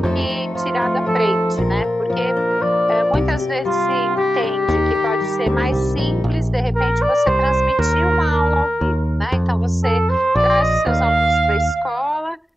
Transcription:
<<
  \new Staff \with { instrumentName = "Trumpet" } { \time 3/4 \key bes \major \tempo 4 = 116 r4 f'4 a'4 | r4 bes'4 d''4 | r4 f'4 g'8 g'8~ | g'2~ g'8 r8 |
r4 bes'8 d''8 c''4 | bes'4 bes'4. r8 | r4 a'8 c''8 d''8 ees''8 | f''2 r4 | }
  \new Staff \with { instrumentName = "Steel-string acoustic guitar" } { \time 3/4 \key bes \major << { <f a ees' a'>8 ees'4 a4 ees'8 | bes'8 f'4 d'4 f'8 | g'8 g'4 d'4 d'8 | ees'8 ees'4 c'4 ees'8 |
r2. | r2. | r2. | r2. | } \\ { f,4 f4 f4 | bes,4 f4 f4 | c4 g4 g4 | ees4 g4 g4 |
r2. | r2. | r2. | r2. | } >> }
  \new Staff \with { instrumentName = "Picked electric bass" } { \clef bass \time 3/4 \key bes \major f,8 r2 r8 | bes,,8 r2 r8 | c,8 r2 r8 | ees,8 r4 d,8 c,8 bes,,8 |
bes,,2 c,4 | ees,2 ees,4 | f,2 bes,,4 | ees,2 r4 | }
>>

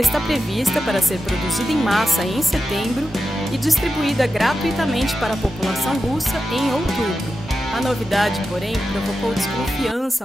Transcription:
<<
  \new Staff \with { instrumentName = "Overdriven electric guitar" } { \clef bass \time 4/4 \key a \minor \tempo 4 = 97 a,8 a,8 c8 a,8 a,4 e8 a,8 | c8 a,8 g,8 a,8 a,8 a,8 g,4 | a,8 a,8 c8 a,8 a,4 e8 a,8 | c8 a,8 g,8 a,8 g,4 c8 d8 | }
  \new Staff \with { instrumentName = "Fingered electric bass" } { \clef bass \time 4/4 \key a \minor a,,8 a,,8 c,8 a,,8 a,,4 e,8 a,,8 | c,8 a,,8 g,,8 a,,8 a,,8 a,,8 g,,4 | a,,8 a,,8 c,8 a,,8 a,,4 e,8 a,,8 | c,8 a,,8 g,,8 a,,8 g,,4 c,8 d,8 | }
  \new DrumStaff \with { instrumentName = "Drums" } \drummode { \time 4/4 <bd cymr>8 cymr8 <cymr sn>8 cymr16 sn16 <bd cymr>8 cymr8 <cymr sn>8 cymr16 sn16 | <bd cymr>8 cymr8 <cymr sn>8 cymr8 <bd cymr>8 cymr8 <cymr sn>8 cymr16 sn16 | <bd cymr>8 cymr8 <cymr sn>8 cymr8 <bd cymr>8 cymr8 <cymr sn>8 cymr8 | <bd cymr>8 cymr8 <cymr sn>8 cymr8 <bd cymr>8 cymr8 <cymr sn>8 <bd cymr>8 | }
>>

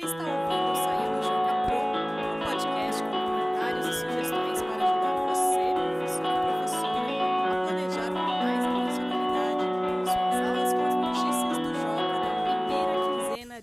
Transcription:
\new Staff \with { instrumentName = "Clean electric guitar" } { \time 4/4 \key a \major \tempo 4 = 125 e8 cis'8 fis'8 cis'8 a8 fis'8 a8 cis'8 | e8 cis'8 e'16 fis'16 cis'8 a8 fis'8 a8 e8 | e8 b16 cis'16 fis'8 a8 fis'8 cis'8 fis'8 cis'8 | e8 cis'8 fis'8 a8 e'16 fis'16 b16 cis'16 fis'8 fis8 |
fis8 d'8 e'16 fis'16 b8 e'16 fis'16 d'8 fis'8 d'8 | fis8 d'8 fis'8 b8 fis'8 d'8 e'16 fis'16 d'8 | e8 cis'8 fis'8 a8 fis'8 cis'8 fis'8 cis'8 | }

